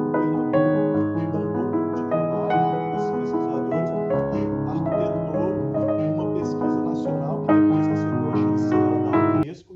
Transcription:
Already playing: D#2 D#3 G#3 B3 D#4
0.14 D#4 B4
0.34 B3
0.53 D#3 C#5
0.74 G#3
0.94 G#2
1.14 E3
1.34 G#3
1.54 B3
1.73 E4
1.93 B3
2.11 E3 D#5
2.33 G#3
2.50 E3 F#5
2.73 B4
2.94 G#3
3.13 B3
3.33 E4
3.54 B3
3.71 E3 E5
3.93 G#3
4.10 C#2 C#5
4.32 G#2
4.53 C#3
4.74 E3
4.86 E5
4.92 G#3 D#5
5.14 E3
5.34 G#2 C#5
5.57 C#3
5.74 G#2 D#5
5.82 C#5
5.88 D#5
5.98 D#3
6.20 G#3
6.41 B3
6.61 B3 D#4
6.85 B3
7.05 D#3 C#4
7.28 G#3
7.48 G#2 D#4
7.70 D#3
7.91 G#2
8.12 B2
8.33 G#2
8.72 G#2 F#4
9.13 G#2 E4
9.35 D#3

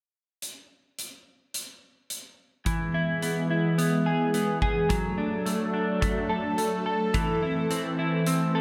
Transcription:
0.42 closed hi-hat
0.98 closed hi-hat
1.54 closed hi-hat
2.10 closed hi-hat
2.66 E3 G#3 B3 G#4, kick, closed hi-hat
2.94 E4
3.22 B3, closed hi-hat
3.50 E4
3.78 B3, closed hi-hat
4.06 G#4
4.34 B3, closed hi-hat
4.62 G#4, kick
4.89 F#3 A3 D4 A4, kick, closed hi-hat
5.18 D4
5.46 A3, closed hi-hat
5.74 D4
6.01 A3, kick, closed hi-hat
6.29 A4
6.58 A3, closed hi-hat
6.86 A4
7.14 E3 A3 C4, kick, closed hi-hat
7.42 E4
7.70 C4, closed hi-hat
7.99 E4
8.26 C4, closed hi-hat
8.55 A4

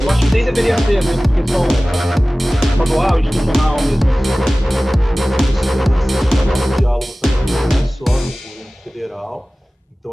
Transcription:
0.09 A#1, open hi-hat
0.22 snare
0.32 F1, kick
0.55 open hi-hat
0.68 F2
0.78 kick, snare
0.91 F1
1.01 open hi-hat
1.25 D#1, kick
1.48 F1, open hi-hat
1.70 kick, snare
1.83 F2
1.94 open hi-hat
2.17 F1, kick
2.40 open hi-hat
2.52 F2, kick, snare
2.62 kick, snare
2.76 F1
2.86 open hi-hat
3.09 G#1, kick
3.22 D#1
3.32 open hi-hat
3.55 D#1, kick, snare
3.78 open hi-hat
4.01 C2, kick
4.24 open hi-hat
4.37 C2
4.47 kick, snare
4.60 C2
4.71 open hi-hat
4.94 A#1, kick
5.17 C2, open hi-hat
5.39 kick, snare
5.53 C2
5.63 open hi-hat
5.86 C2, kick
6.09 open hi-hat
6.21 C2, kick, snare
6.31 kick, snare
6.45 C2
6.55 open hi-hat
6.78 kick
7.01 open hi-hat
7.24 C2, kick, snare
7.47 A#1, open hi-hat
7.71 F1, kick, snare
8.06 F1, kick, crash

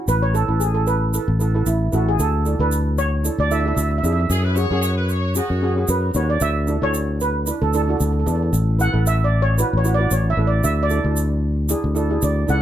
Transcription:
0.08 A1 B4, shaker
0.22 C#5
0.34 E4 A4 B4, shaker
0.48 A1 E4 A4 B4
0.60 G#4, shaker
0.74 A4
0.87 B4, shaker
1.14 E4 A4 B4, shaker
1.28 A1
1.40 E4 A4 B4, shaker
1.54 E4 A4 B4
1.66 A1 E4, shaker
1.92 A1 E4 F#4 A4 B4, shaker
2.09 G#4
2.19 D2 A4, shaker
2.45 D4 E4 A4, shaker
2.59 D2 D4 E4 A4 B4
2.72 shaker
2.98 C#5, shaker
3.23 D4 E4 A4, shaker
3.38 D2 D5
3.50 D4 E4 A4 E5, shaker
3.60 E5
3.65 D4 E4 A4 E5
3.75 D2 E5, shaker
3.83 E5
3.91 E5
3.98 E5
4.03 F2 D4 E4 G#4 E5, shaker
4.13 E5
4.20 E5
4.30 F#2 G#4, shaker
4.43 B4
4.56 C#4 F#4 G#4 C#5, shaker
4.70 F#2 C#4 F#4 G#4
4.82 C#5, shaker
4.97 B4
5.09 C#5, shaker
5.35 C#4 F#4 G#4, shaker
5.50 F#2
5.62 C#4 F#4 G#4
5.76 C#4 F#4 G#4
5.88 F#2 B4, shaker
6.14 D#2 C#4 F#4 B4 C#5, shaker
6.30 D5
6.41 D2 E5, shaker
6.67 D4 E4 A4, shaker
6.81 D2 D4 E4 A4 C#5
6.94 shaker
7.20 B4, shaker
7.46 D4 E4 B4, shaker
7.62 D2 A4
7.73 D4 E4 A4, shaker
7.82 A4
7.88 D4 E4 F#4 A4
7.97 D2 A4, shaker
8.04 A4
8.12 A4
8.19 A4
8.26 E2 D4 E4 A4, shaker
8.35 A4
8.42 A4
8.53 A1, shaker
8.79 E4 A4 B4 F#5, shaker
8.93 A1 E4 A4 B4
9.06 E5, shaker
9.24 D5
9.42 C#5
9.58 E4 F#4 B4, shaker
9.73 A1
9.77 C#5
9.84 E4 F#4 B4, shaker
9.94 D5
9.98 E4 F#4 B4
10.11 A1 C#5, shaker
10.30 E5
10.37 A1 E4 A4 B4
10.47 D5
10.64 D2 E5, shaker
10.83 D5
10.90 D4 E4 A4, shaker
11.04 D2 D4 E4 A4
11.17 shaker
11.69 D4 E4 G#4, shaker
11.84 D2
11.95 D4 E4 A4, shaker
12.09 D4 E4 G#4
12.22 D2 D5, shaker
12.47 C#2 D4 E4 A4 F#5, shaker

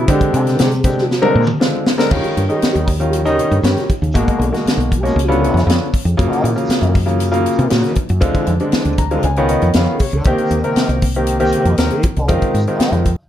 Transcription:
0.08 D3 G#3 C4 G4, kick, closed hi-hat
0.21 kick, closed hi-hat
0.34 C3, closed hi-hat
0.47 snare, closed hi-hat
0.59 C3, snare, closed hi-hat
0.71 closed hi-hat
0.84 D3 G#3 C4 G4, kick, closed hi-hat
0.98 snare
1.09 C4 G#4, snare
1.22 D3 G#3 C4 A#4, high tom
1.35 A#2
1.47 C4 G4, mid tom
1.60 D3 G#3 C4 F4, snare
1.86 snare
1.98 D3 G#3 C4 A#4, snare
2.11 D#2 D#3 G3 C#4 F4, kick, crash
2.24 muted fretless electric bass stroke, closed hi-hat
2.37 G2, closed hi-hat
2.49 D#3 G3 C#4 D#4, closed hi-hat
2.62 muted fretless electric bass stroke, snare, closed hi-hat
2.75 D#2, closed hi-hat
2.87 kick, open hi-hat
3.00 D#3 G3 C#4 F4, closed hi-hat
3.13 closed hi-hat
3.25 D#3 G3 C#4 D#4, closed hi-hat
3.39 closed hi-hat
3.51 G2, closed hi-hat
3.63 G2 D#3 G3 C#4 G4, snare, closed hi-hat
3.77 snare, closed hi-hat
3.89 C#4 D#4, muted fretless electric bass stroke, kick, closed hi-hat
4.02 D#2 C#4 F4, closed hi-hat
4.14 G#1 B2 G#3 A#3 F#4, kick, closed hi-hat
4.28 kick, closed hi-hat
4.39 B1, closed hi-hat
4.52 B2 G#3 A#3 F#4, snare, closed hi-hat
4.66 muted fretless electric bass stroke, snare, closed hi-hat
4.77 B1, closed hi-hat
4.92 kick, closed hi-hat
5.03 B2 G#3 A#3 C#4, closed hi-hat
5.16 C#2, closed hi-hat
5.28 D3 B3 C#4 F4, closed hi-hat
5.44 closed hi-hat
5.54 F2, closed hi-hat
5.58 snare
5.66 F2 D3 B3 C#4 F4, closed hi-hat
5.71 snare
5.92 C#4 F4, muted fretless electric bass stroke, kick, open hi-hat
6.05 F2 C#4 G#4, closed hi-hat
6.17 F#2 C#3 F#3 A#3 F4, kick, closed hi-hat
6.31 muted fretless electric bass stroke, closed hi-hat
6.44 A#2, closed hi-hat
6.56 C#3 F#3 A#3 F4, closed hi-hat
6.69 muted fretless electric bass stroke, snare, closed hi-hat
6.82 F#2, closed hi-hat
6.95 kick, open hi-hat
7.06 C#3 F#3 A#3 F4, closed hi-hat
7.20 closed hi-hat
7.32 C#3 F#3 A#3 F4, closed hi-hat
7.46 closed hi-hat
7.58 C3, closed hi-hat
7.70 A#2 C#3 F#3 A#3 F#4, snare, closed hi-hat
7.83 snare, closed hi-hat
7.95 A#3 D#4, muted fretless electric bass stroke, kick, closed hi-hat
8.09 F#2 A#3 F4, closed hi-hat
8.21 D2 D3 G#3 C4 F4, kick, closed hi-hat
8.34 kick, closed hi-hat
8.47 F2, closed hi-hat
8.60 D3 G#3 C4 D4, closed hi-hat
8.72 muted fretless electric bass stroke, snare, closed hi-hat
8.85 D2, closed hi-hat
8.98 A#5, kick, closed hi-hat
9.11 D3 G#3 C4 F4, closed hi-hat
9.23 C#2 G#5, closed hi-hat
9.36 D#3 B3 C#4 F4, closed hi-hat
9.49 D#5, closed hi-hat
9.62 F2, closed hi-hat
9.73 F2 D#3 B3 C#4 F4 F5, snare, closed hi-hat
9.99 C#4 F4 C#5, muted fretless electric bass stroke, kick, open hi-hat
10.12 C#2 C#4 F4, closed hi-hat
10.24 C2 D#3 A#3 C4 G4, kick, closed hi-hat
10.38 muted fretless electric bass stroke, closed hi-hat
10.51 D#2, closed hi-hat
10.64 D#3 A#3 C4 A#4, closed hi-hat
10.76 muted fretless electric bass stroke, snare, closed hi-hat
10.89 C2, closed hi-hat
11.02 kick, open hi-hat
11.14 D#3 A#3 C4 G4, closed hi-hat
11.27 closed hi-hat
11.40 D#3 A#3 C4 G4, closed hi-hat
11.52 closed hi-hat
11.65 F2, closed hi-hat
11.78 D#2 D#3 A#3 C4 A#4, snare, closed hi-hat
11.90 closed hi-hat
12.03 C4 A#4, muted fretless electric bass stroke, kick, closed hi-hat
12.16 C2 C4 D#4, closed hi-hat
12.28 F2 D#3 G#3 C4 F4, kick, closed hi-hat
12.42 muted fretless electric bass stroke, kick, closed hi-hat
12.54 G#2, closed hi-hat
12.67 D#3 G#3 C4 F4, closed hi-hat
12.79 muted fretless electric bass stroke, snare, closed hi-hat
12.92 F2, closed hi-hat
13.05 kick, closed hi-hat

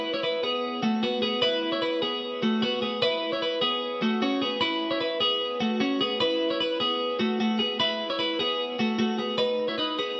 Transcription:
Already playing: E4 B4
0.14 E4 C#5
0.23 E4 B4
0.43 B3 G#4
0.83 A3 F#4
1.03 B3 F#4
1.22 B3 G#4
1.42 E4 B4
1.72 E4 C#5
1.82 E4 B4
2.02 B3 G#4
2.43 A3 F#4
2.62 B3 F#4
2.82 B3 G#4
3.02 E4 B4
3.32 E4 C#5
3.42 E4 B4
3.61 B3 G#4
4.02 A3 F#4
4.22 C#4 F#4
4.42 B3 G#4
4.61 E4 B4
4.91 E4 C#5
5.01 E4 B4
5.20 B3 G#4
5.60 A3 F#4
5.80 C#4 F#4
6.01 B3 G#4
6.20 E4 B4
6.50 E4 C#5
6.60 E4 B4
6.80 B3 G#4
7.19 A3 F#4
7.40 A3 F#4
7.59 B3 G#4
7.80 E4 B4
8.10 E4 C#5
8.19 E4 B4
8.39 B3 G#4
8.79 A3 F#4
8.99 A3 F#4
9.19 B3 G#4
9.38 D#4 B4
9.68 E4 C#5
9.78 D#4 B4
9.99 B3 G#4

